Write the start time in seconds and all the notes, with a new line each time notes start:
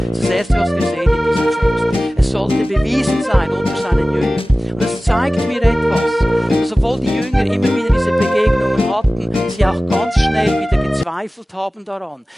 Already playing: A#1
0.22 A#3 D4 F4, snare, hi-hat pedal
0.37 snare
0.49 F2 F5, kick
0.67 D5
0.79 A#3 D4 F4, snare, hi-hat pedal
0.96 C5
1.06 D#2 A#4, kick
1.35 A#3 D#4 G4, snare, hi-hat pedal
1.62 A#1, kick
1.93 A#3 D#4 G4, snare, hi-hat pedal
2.18 C2, kick
2.48 C4 D#4 G4, snare, hi-hat pedal
2.62 snare
2.74 D2 D#5, kick
2.92 D5
3.07 C4 D#4 G4, snare, hi-hat pedal
3.23 C5
3.34 G1 A#4, kick
3.65 A#3 D4 G4, snare, hi-hat pedal
3.79 snare
3.91 D2, kick
4.21 A#3 D4 G4, hi-hat pedal
4.36 snare
4.50 A#1, kick
4.80 A#3 D4 F4, snare, hi-hat pedal
4.93 snare
5.07 F2 F5, kick
5.23 D5
5.37 A#3 D4 F4, snare, hi-hat pedal
5.53 C5
5.64 D#2 A#4, kick
5.92 A#3 D#4 G4, snare, hi-hat pedal
6.20 A#1, kick
6.50 A#3 D#4 G4, snare, hi-hat pedal
6.77 C2, kick
6.91 snare
7.06 C4 D#4 G4, snare, hi-hat pedal
7.20 snare
7.33 G2 G5, kick
7.49 D#5
7.62 C4 D#4 G4, snare, hi-hat pedal
7.67 A#4
7.89 F2 C5, kick
8.19 A3 C4 F4, snare, hi-hat pedal
8.46 C2, kick
8.77 A3 C4 F4, snare, hi-hat pedal
9.04 A#1, kick
9.34 A#3 D4 F4, snare, hi-hat pedal
9.48 snare
9.61 F2 D5, kick
9.90 A#3 D4 F4 F5, snare, hi-hat pedal
10.16 D#2 G5, kick
10.46 A#3 D#4 G4 F5, snare, hi-hat pedal
10.72 C#2 D#5, kick
11.00 A#3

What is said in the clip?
Das ist das Erste, was wir sehen in diesem Vers. Es sollte bewiesen sein unter seinen Jüngern. Und es zeigt mir etwas, dass obwohl die Jünger immer wieder diese Begegnungen hatten, sie auch ganz schnell wieder gezweifelt haben daran.